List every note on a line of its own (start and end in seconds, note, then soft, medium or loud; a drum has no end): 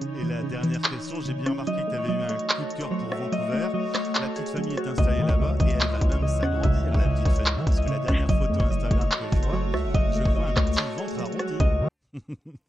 0.00 0.41 C#3 medium
0.00 1.64 E3 medium
0.00 0.84 C#4 medium
0.00 1.64 D#4 medium
0.00 0.59 F#4 medium
0.00 8.25 C#5 medium
0.00 closed hi-hat medium
0.23 0.62 E3 medium
0.43 1.24 C#3 medium
0.63 1.67 E3 medium
0.63 closed hi-hat medium
0.74 closed hi-hat medium
0.84 clap loud
0.84 closed hi-hat medium
1.05 closed hi-hat medium
1.10 closed hi-hat medium
1.15 closed hi-hat medium
1.20 closed hi-hat soft
1.26 1.67 C#3 medium
1.26 closed hi-hat medium
1.46 1.67 C#4 medium
1.46 cross-stick medium
1.46 closed hi-hat medium
1.67 2.07 F#3 medium
1.67 4.95 A3 medium
1.67 4.95 F#4 medium
1.67 2.08 D#5 loud
1.67 closed hi-hat medium
1.87 2.28 A3 medium
1.98 2.29 C#5 medium
2.08 2.90 F#3 medium
2.08 3.18 D#5 medium
2.29 3.33 A3 medium
2.29 2.87 C#5 medium
2.29 closed hi-hat medium
2.39 closed hi-hat medium
2.50 clap loud
2.50 closed hi-hat medium
2.60 4.15 A4 medium
2.70 closed hi-hat medium
2.81 2.97 C5 medium
2.81 closed hi-hat medium
2.91 3.31 F#3 medium
2.91 3.63 C#5 medium
3.12 4.15 F#4 medium
3.12 3.38 E5 medium
3.12 cross-stick medium
3.32 3.72 F#3 loud
3.32 3.73 D#5 loud
3.32 closed hi-hat medium
3.53 3.93 A3 medium
3.63 3.94 C#5 medium
3.74 4.56 F#3 medium
3.74 4.98 D#5 medium
3.95 4.98 A3 medium
3.95 5.28 C#5 medium
3.95 cross-stick medium
3.95 clap medium
3.95 closed hi-hat medium
4.05 closed hi-hat medium
4.15 4.42 A4 medium
4.15 clap loud
4.15 closed hi-hat medium
4.36 6.63 G#4 medium
4.36 closed hi-hat medium
4.46 closed hi-hat medium
4.57 4.98 F#3 medium
4.57 closed hi-hat medium
4.64 closed hi-hat medium
4.70 closed hi-hat medium
4.77 4.98 F#4 medium
4.77 7.21 F#4 medium
4.77 cross-stick medium
4.77 closed hi-hat medium
4.98 5.20 C#2 loud
4.98 5.38 C#3 medium
4.98 8.26 E3 medium
4.98 8.26 E4 medium
4.98 5.45 D#5 loud
4.98 kick loud
4.98 closed hi-hat medium
5.18 5.59 E3 medium
5.18 5.28 E3 loud
5.29 5.59 C#2 loud
5.29 5.97 C#5 medium
5.29 kick medium
5.39 6.21 C#3 medium
5.39 5.66 E5 medium
5.60 6.00 C#2 loud
5.60 6.64 E3 medium
5.60 6.22 D#5 medium
5.60 kick medium
5.60 closed hi-hat medium
5.70 closed hi-hat medium
5.81 clap loud
5.81 closed hi-hat medium
5.91 6.18 C5 medium
6.01 6.44 C#2 loud
6.01 kick loud
6.01 closed hi-hat medium
6.12 6.94 C#5 medium
6.12 closed hi-hat medium
6.22 6.62 C#3 medium
6.22 6.70 D#5 medium
6.43 6.55 E2 loud
6.43 7.46 C#4 medium
6.43 8.04 F#5 medium
6.43 cross-stick medium
6.53 6.63 C#2 loud
6.63 6.86 C#2 loud
6.63 7.03 C#3 medium
6.63 7.11 E5 loud
6.63 kick loud
6.63 closed hi-hat medium
6.84 6.94 D#2 loud
6.84 7.24 E3 medium
6.94 7.24 C#2 loud
6.94 7.25 C#5 medium
6.94 kick medium
7.05 7.86 C#3 medium
7.05 7.63 D#5 medium
7.25 7.58 C#2 loud
7.25 8.29 E3 medium
7.25 7.87 C#5 medium
7.25 kick loud
7.25 closed hi-hat medium
7.36 closed hi-hat medium
7.46 clap loud
7.46 closed hi-hat medium
7.56 7.66 E3 loud
7.56 7.83 E5 medium
7.67 7.87 C#2 loud
7.67 kick loud
7.67 closed hi-hat medium
7.72 closed hi-hat medium
7.77 8.29 D#5 medium
7.77 closed hi-hat medium
7.82 closed hi-hat soft
7.88 8.29 C#3 medium
7.88 8.08 C#5 medium
7.88 closed hi-hat medium
8.08 8.28 C#2 loud
8.08 8.29 C#4 medium
8.08 8.60 C#5 medium
8.08 kick medium
8.08 cross-stick medium
8.08 closed hi-hat medium
8.29 8.51 F#1 loud
8.29 8.69 F#3 medium
8.29 11.57 A3 medium
8.29 11.57 F#4 medium
8.29 11.57 C#5 medium
8.29 8.70 D#5 loud
8.29 kick loud
8.29 closed hi-hat medium
8.49 8.59 F#2 loud
8.49 8.90 A3 medium
8.60 8.90 F#1 loud
8.60 8.91 C#5 medium
8.60 kick medium
8.70 9.52 F#3 medium
8.70 9.80 D#5 medium
8.91 9.11 F#1 loud
8.91 9.95 A3 medium
8.91 9.49 C#5 medium
8.91 kick medium
8.91 closed hi-hat medium
9.01 closed hi-hat medium
9.12 clap loud
9.12 closed hi-hat medium
9.22 10.77 A4 medium
9.32 9.75 F#1 loud
9.32 kick loud
9.32 closed hi-hat medium
9.43 9.59 C5 medium
9.43 closed hi-hat medium
9.53 9.93 F#3 medium
9.53 10.25 C#5 medium
9.74 9.86 C#2 loud
9.74 10.77 F#4 medium
9.74 10.00 E5 medium
9.74 cross-stick medium
9.84 9.94 F#1 loud
9.94 10.24 F#1 loud
9.94 10.34 F#3 loud
9.94 10.35 D#5 loud
9.94 kick loud
9.94 closed hi-hat medium
10.16 10.56 A3 medium
10.25 10.55 F#1 loud
10.25 10.56 C#5 medium
10.25 kick medium
10.36 11.18 F#3 medium
10.36 11.60 D#5 medium
10.56 10.76 C#2 loud
10.56 11.60 A3 medium
10.56 11.89 C#5 medium
10.56 kick medium
10.56 cross-stick loud
10.56 clap medium
10.56 closed hi-hat medium
10.67 closed hi-hat medium
10.77 11.04 A4 medium
10.77 clap loud
10.77 closed hi-hat medium
10.98 11.89 G#4 medium
10.98 closed hi-hat medium
11.08 closed hi-hat medium
11.19 11.60 F#3 medium
11.19 closed hi-hat medium
11.26 closed hi-hat medium
11.32 closed hi-hat medium
11.39 11.89 F#4 medium
11.39 11.60 F#4 medium
11.39 cross-stick medium
11.39 closed hi-hat medium
11.60 11.82 C#2 loud
11.60 11.89 C#3 loud
11.60 11.89 E3 medium
11.60 11.89 E4 medium
11.60 11.89 C#5 medium
11.60 11.89 D#5 loud
11.60 kick loud
11.60 closed hi-hat medium
11.81 11.89 E3 medium
11.81 11.89 E3 loud